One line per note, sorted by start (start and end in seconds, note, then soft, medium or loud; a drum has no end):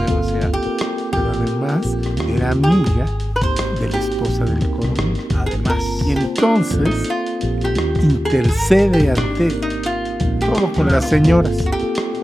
0.00 0.07 A#3 medium
0.00 0.08 C4 medium
0.00 0.11 D#4 medium
0.00 0.51 F4 medium
0.00 0.10 G4 medium
0.00 0.11 A#4 medium
0.07 0.56 G1 medium
0.07 0.55 A#3 medium
0.07 0.56 C4 medium
0.07 0.56 F4 medium
0.07 0.57 A4 medium
0.07 kick medium
0.07 closed hi-hat medium
0.28 closed hi-hat soft
0.41 kick medium
0.41 closed hi-hat soft
0.54 1.08 G4 medium
0.62 1.06 A#3 medium
0.62 1.07 C4 medium
0.62 1.08 F4 medium
0.62 1.08 A#4 medium
0.62 closed hi-hat soft
0.66 muted fingered electric bass stroke soft
0.79 cross-stick medium
0.79 closed hi-hat medium
0.98 closed hi-hat soft
1.12 1.44 A1 medium
1.12 1.74 A#3 medium
1.12 1.75 C4 medium
1.12 1.76 F4 medium
1.12 2.48 G4 medium
1.12 kick medium
1.12 closed hi-hat soft
1.16 1.77 A#4 medium
1.34 closed hi-hat soft
1.47 closed hi-hat medium
1.69 closed hi-hat soft
1.82 2.20 A#1 medium
1.82 2.16 A#3 medium
1.82 2.18 C4 medium
1.82 2.18 F4 soft
1.82 2.19 G4 medium
1.82 closed hi-hat soft
2.03 cross-stick soft
2.03 closed hi-hat soft
2.17 2.79 D#2 medium
2.17 2.79 A#3 medium
2.17 2.80 C#4 medium
2.17 2.81 F4 medium
2.17 cross-stick medium
2.17 closed hi-hat medium
2.21 2.81 G4 medium
2.37 kick medium
2.37 cross-stick soft
2.37 closed hi-hat soft
2.52 closed hi-hat medium
2.63 3.30 G#4 medium
2.72 closed hi-hat soft
2.86 4.23 G#1 medium
2.86 kick loud
2.86 closed hi-hat medium
3.07 closed hi-hat soft
3.20 closed hi-hat soft
3.36 3.43 B4 medium
3.41 3.86 A#3 medium
3.41 3.86 C4 medium
3.41 3.87 D#4 soft
3.41 3.87 G4 medium
3.41 3.89 C5 medium
3.41 kick medium
3.41 closed hi-hat soft
3.56 cross-stick medium
3.56 closed hi-hat medium
3.76 closed hi-hat soft
3.91 4.54 A#3 medium
3.91 4.54 C4 medium
3.91 4.55 D#4 medium
3.91 4.93 G4 medium
3.91 closed hi-hat soft
3.95 4.01 F#4 medium
4.01 4.59 G4 medium
4.12 closed hi-hat soft
4.25 4.45 A#1 medium
4.25 closed hi-hat medium
4.47 4.60 D#2 medium
4.47 closed hi-hat soft
4.60 5.54 A#3 medium
4.60 5.55 C4 medium
4.60 5.56 D#4 medium
4.60 5.56 A#4 medium
4.60 kick medium
4.60 closed hi-hat soft
4.82 4.95 C2 medium
4.82 cross-stick soft
4.82 closed hi-hat soft
4.96 5.15 G#1 medium
4.96 cross-stick medium
4.96 closed hi-hat medium
5.15 cross-stick soft
5.15 closed hi-hat soft
5.30 5.49 G1 medium
5.30 kick medium
5.30 closed hi-hat medium
5.46 5.52 G#4 medium
5.51 5.67 G#1 medium
5.51 closed hi-hat soft
5.65 6.14 G1 medium
5.65 6.13 A#3 medium
5.65 6.14 C4 medium
5.65 6.14 F4 medium
5.65 kick medium
5.65 closed hi-hat medium
5.69 6.16 A#4 medium
5.69 6.15 A5 medium
5.86 closed hi-hat soft
5.99 kick medium
5.99 closed hi-hat soft
6.16 6.22 G4 medium
6.20 6.65 A#3 medium
6.20 6.65 C4 medium
6.20 6.66 F4 medium
6.20 6.67 C5 medium
6.20 muted fingered electric bass stroke soft
6.20 closed hi-hat soft
6.36 6.85 D4 medium
6.36 cross-stick loud
6.36 closed hi-hat medium
6.56 closed hi-hat soft
6.70 7.02 A1 medium
6.70 7.33 A#3 medium
6.70 7.33 C4 medium
6.70 7.34 F4 medium
6.70 7.34 A4 medium
6.70 kick medium
6.70 closed hi-hat soft
6.85 7.08 D#4 medium
6.91 closed hi-hat soft
7.04 closed hi-hat medium
7.10 7.64 F4 medium
7.26 closed hi-hat soft
7.40 7.78 A#1 medium
7.40 7.73 A#3 medium
7.40 7.76 C4 soft
7.40 7.76 F4 soft
7.40 closed hi-hat medium
7.44 7.77 G4 medium
7.61 8.09 G4 medium
7.61 cross-stick soft
7.61 closed hi-hat soft
7.75 8.37 D#2 medium
7.75 8.37 A#3 medium
7.75 8.38 C#4 medium
7.75 8.39 F4 medium
7.75 8.39 G4 medium
7.75 cross-stick medium
7.75 closed hi-hat medium
7.95 kick medium
7.95 cross-stick soft
7.95 closed hi-hat soft
8.10 closed hi-hat medium
8.25 8.46 G#4 medium
8.30 closed hi-hat soft
8.44 10.16 G#1 medium
8.44 kick medium
8.44 closed hi-hat medium
8.48 8.95 A#4 medium
8.65 closed hi-hat soft
8.79 closed hi-hat soft
8.93 8.99 G4 medium
9.00 9.44 A#3 medium
9.00 9.45 C4 medium
9.00 9.45 D#4 medium
9.00 kick medium
9.00 closed hi-hat soft
9.04 9.46 G4 medium
9.15 9.62 D4 medium
9.15 cross-stick loud
9.15 closed hi-hat medium
9.35 closed hi-hat soft
9.49 10.12 A#3 medium
9.49 10.13 C4 medium
9.49 10.13 D#4 medium
9.49 10.14 A#4 medium
9.49 closed hi-hat medium
9.62 9.86 D#4 medium
9.70 closed hi-hat soft
9.83 10.43 F4 medium
9.83 closed hi-hat medium
10.05 closed hi-hat soft
10.19 10.51 A#1 medium
10.19 11.15 G#3 medium
10.19 11.13 A#3 medium
10.19 10.28 B3 soft
10.19 11.14 D#4 medium
10.19 kick medium
10.19 closed hi-hat soft
10.27 11.17 C4 medium
10.41 10.87 G4 medium
10.41 cross-stick soft
10.41 closed hi-hat soft
10.55 muted fingered electric bass stroke soft
10.55 cross-stick medium
10.55 closed hi-hat medium
10.74 10.89 D#2 medium
10.74 cross-stick soft
10.74 closed hi-hat soft
10.90 kick medium
10.90 closed hi-hat soft
11.02 11.66 F4 medium
11.10 11.24 F1 medium
11.10 closed hi-hat soft
11.24 11.73 G1 medium
11.24 11.71 A#3 medium
11.24 11.72 C4 medium
11.24 11.73 F4 medium
11.24 11.73 A4 medium
11.24 kick medium
11.24 closed hi-hat medium
11.45 closed hi-hat soft
11.58 kick medium
11.58 closed hi-hat soft
11.66 11.72 F#4 medium
11.72 12.23 G4 medium
11.79 12.23 A#3 medium
11.79 12.23 C4 medium
11.79 12.23 F4 medium
11.79 12.23 A4 medium
11.79 muted fingered electric bass stroke soft
11.79 closed hi-hat soft
11.95 cross-stick loud
11.95 closed hi-hat medium
12.15 closed hi-hat soft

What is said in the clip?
RCA. Pero además era amiga de la esposa del coronel. Además. Y entonces eh, intercede ante todo con Claro. las señoras.